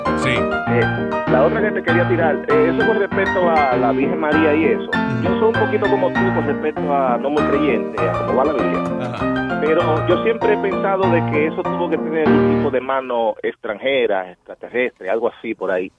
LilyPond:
<<
  \new Staff \with { instrumentName = "Upright piano" } { \time 2/4 \key ees \major \tempo 4 = 98 <c'' c'''>16 <d'' d'''>16 <ees'' ees'''>16 <f'' f'''>8 <g'' g'''>8 <ees'' bes'' ees'''>16~ | <ees'' bes'' ees'''>4 <g'' ees''' g'''>4 | <e'' c''' e'''>8 <g'' g'''>8. <bes'' bes'''>8 <c''' g''' c''''>16~ | <c''' g''' c''''>4 <g'' e''' g'''>4 |
<a'' f''' a'''>4 <g'' g'''>8 <a'' a'''>8 | <bes'' f''' bes'''>4 r4 | <ees'' ees'''>16 <d'' d'''>8. <ees'' ees'''>16 <d'' d'''>16 <c'' c'''>16 <d'' d'''>16 | <ees'' ees'''>16 <d'' d'''>8. <ees'' ees'''>16 <g'' g'''>16 <f'' f'''>16 <ees'' ees'''>16 |
<d'' d'''>16 <ees'' ees'''>16 <d'' d'''>8 <bes' f'' bes''>8 <d'' d'''>8 | <bes' f'' bes''>8 <c'' c'''>8 <d'' bes'' d'''>4 | <ees, bes, g bes ees' g' g'''>8 r4. | }
  \new Staff \with { instrumentName = "Upright piano" } { \clef bass \time 2/4 \key ees \major <ees, ees>8 <g bes ees'>8 <bes,, bes,>8 <g bes ees'>8 | <ees, ees>8 <g bes ees'>8 <bes,, bes,>8 <g bes ees'>8 | <c, c>8 <g bes e'>8 <g,, g,>8 <g bes e'>8 | <c, c>8 <g bes e'>8 <g,, g,>8 <g bes e'>8 |
<f, a>8 <g, bes>8 <a, c'>8 <c ees'>8 | <bes,, bes,>8 <aes bes d'>8 <f, f>8 <aes bes d'>8 | <ees, ees>8 <g bes ees'>8 <bes,, bes,>8 <g bes ees'>8 | <f, f>8 <f a c'>8 <c, c>8 <f a c'>8 |
<bes,, bes,>8 <f aes bes>8 <f, f>8 <f aes bes>8 | <bes,, bes,>8 <f aes bes>8 <f, f>8 <f aes bes>8 | r2 | }
>>